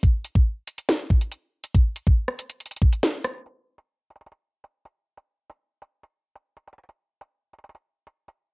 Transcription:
\new DrumStaff \with { instrumentName = "Drums" } \drummode { \time 4/4 \tempo 4 = 140 <hh bd>8 hh16 bd16 r8 hh16 hh16 sn8 bd16 hh16 hh8. hh16 | <hh bd>8 hh16 bd16 r16 ss16 hh16 hh16 hh32 hh32 hh32 hh32 bd16 hh16 sn8 <hh ss>8 | hh8. hh16 r8 hh32 hh32 hh32 hh32 hh8. hh16 r16 hh8. | hh8. hh16 r8 hh8 hh8. hh16 r16 hh16 hh32 hh32 hh32 hh32 |
hh8. hh16 r8 hh32 hh32 hh32 hh32 hh8. hh16 r16 hh8. | }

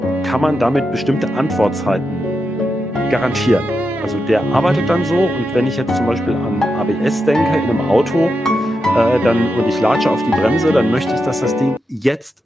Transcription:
<<
  \new Staff \with { instrumentName = "Ambient pad" } { \time 4/4 \key fis \minor \tempo 4 = 81 << { cis''1~ | cis''1 | cis''1 | fis''1 | } \\ { <fis a'>1 | <gis gis'>1 | <a fis'>1~ | <a fis'>1 | } >> }
  \new Staff \with { instrumentName = "Felt piano" } { \time 4/4 \key fis \minor cis''4 eis''4 fis''4. cis''8 | eis''2.~ eis''8 r8 | fis''4 gis''4 a''4. cis'''8 | b''4. a''8 gis''4 fis''8 b'8 | }
  \new Staff \with { instrumentName = "Felt piano" } { \time 4/4 \key fis \minor fis,8 cis8 <fis' cis''>8 a8 fis,8 cis8 <fis' cis''>8 a8 | cis,8 gis,8 <gis' cis''>8 gis8 cis,8 gis,8 <gis' cis''>8 gis8 | fis,8 cis8 <fis' cis''>8 a8 fis,8 cis8 <fis' cis''>8 a8 | fis,8 fis8 <fis' d''>8 a8 fis,8 fis8 <fis' d''>8 a8 | }
  \new Staff \with { instrumentName = "Cello" } { \time 4/4 \key fis \minor cis'8 b8 a8 cis'8 b8 a4. | cis'8 gis'8 eis'8 cis'2~ cis'8 | b8 a4. cis'8 b8 cis'8 a8 | d'8 cis'8 d'4 fis'8 cis'8 d'4 | }
>>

